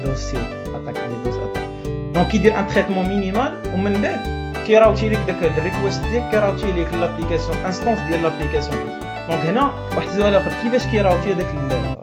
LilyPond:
<<
  \new Staff \with { instrumentName = "Fiddle" } { \time 4/4 \key g \major \tempo 4 = 201 d''8 d''8 e''8 d''8 b'8 b'8 d''8 b'8 | b'4 r2 g''8 e''8~ | e''8 d''8 d''8 e''8 fis''8 e''8 d''8 d''8 | g''2. e''8 d''8 |
c''4. e''8 a''4. g''8 | a''8 fis''8 d''8 e''8 d''8 d''8 e''8 d''8 | b'4. d''8 a''4. g''8 | a''8 fis''8 d''8 fis''8 fis''8 e''8 e''8 d''8 |
b'4. d''8 a''4. g''8 | a''8 g''8 d''8 e''8 d''8 d''8 g''8 e''8 | }
  \new Staff \with { instrumentName = "Mandolin" } { \time 4/4 \key g \major r4 <b g' d'' g''>8 r4. <b g' d'' g''>8 r8 | r4 <b g' d'' g''>8 r4. <b g' d'' g''>8 r8 | r4 <a fis' d'' fis''>8 r4. <a fis' d'' fis''>8 r8 | r4 <b g' d'' g''>8 r4. <b g' d'' g''>8 r8 |
r4 <c' e' c'' g''>8 r4. <c' e' c'' g''>8 r8 | r4 <a fis' d'' fis''>8 r4. <a fis' d'' fis''>8 r8 | r4 <b g' d'' g''>8 r4. <b g' d'' g''>8 r8 | r4 <a fis' d'' fis''>8 r4. <a fis' d'' fis''>8 r8 |
r4 <b g' d'' g''>8 r4. <b g' d'' g''>8 r8 | r4 <c' e' c'' g''>8 r4. <c' e' c'' g''>8 r8 | }
  \new Staff \with { instrumentName = "Resonator guitar played with a steel bar" } { \time 4/4 \key g \major b'1 | g'1 | a'1 | g'2.~ g'8 r8 |
r1 | r1 | r1 | r1 |
r1 | r1 | }
  \new Staff \with { instrumentName = "Five-string banjo" } { \time 4/4 \key g \major r4 <g b d'>8 r4. <g b d'>8 r8 | r4 <g b d'>8 r4. <g b d'>8 r8 | r4 <a d'>8 r4. <a d'>8 r8 | r4 <g b d'>8 r4. <g b d'>8 r8 |
c'8 e'8 g'8 e'8 g'8 e'8 c'8 e'8 | a8 d'8 a8 d'8 a8 d'8 d'8 d'8 | g8 d'8 g8 b8 d'8 g'8 g8 d'8 | a8 d'8 a8 d'8 a8 d'8 d'8 d'8 |
b8 d'8 g'8 d'8 g'8 d'8 b8 d'8 | g8 e'8 g8 g'8 g8 e'8 g8 c'8 | }
  \new Staff \with { instrumentName = "Steel-string acoustic guitar" } { \time 4/4 \key g \major << { r4 <d g b g'>4 r4 <d g b g'>8 <b g'>8 | r4 <d g b g'>4 r4 <d g b g'>8 <b g'>8 | r4 <d a d' fis'>8 <d' fis'>8 r2 | r4 <d g b g'>8 <b g'>8 r4 <d g b g'>8 <b g'>8 |
r4 <e g c' e'>8 <c' e'>8 r4 <e g c' e'>4 | r4 <d a d' fis'>8 <d' fis'>8 r2 | r4 <d g b g'>8 <b g'>8 r4 <d g b g'>4 | r4 <d a d' fis'>8 <d' fis'>8 r4 <d a d' fis'>8 <d' fis'>8 |
r4 <d g b g'>8 <b g'>8 r4 <d g b g'>4 | r4 <e g c' e'>4 r4 <e g c' e'>8 <c' e'>8 | } \\ { g,2 d2 | g,2 d2 | d2 b,4 a,4 | g,2 d2 |
c2 g,2 | d2 b,4 a,4 | g,2 d2 | d2 a,2 |
g,2 d2 | c2 g,2 | } >> }
  \new Staff \with { instrumentName = "Upright bass" } { \clef bass \time 4/4 \key g \major g,,2 d,2 | g,,4 a,,4 b,,4 c,4 | d,2 a,,2 | g,,2 d,2 |
c,2 b,,4 c,4 | d,4 c,4 b,,4 a,,4 | g,,2 d,2 | d,2 a,,2 |
g,,2 d,2 | c,2 b,,4 c,4 | }
>>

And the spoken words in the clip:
DoS سيوك attack DDoS attack. donc كيدير un traitement minimal ومن بعد كيراوتي لك داك ال request ديالك كيراوتي لك l'application instance ديال l'application ديالك. donc هنا واحد السؤال آخر كيفاش كيراوتي هذاك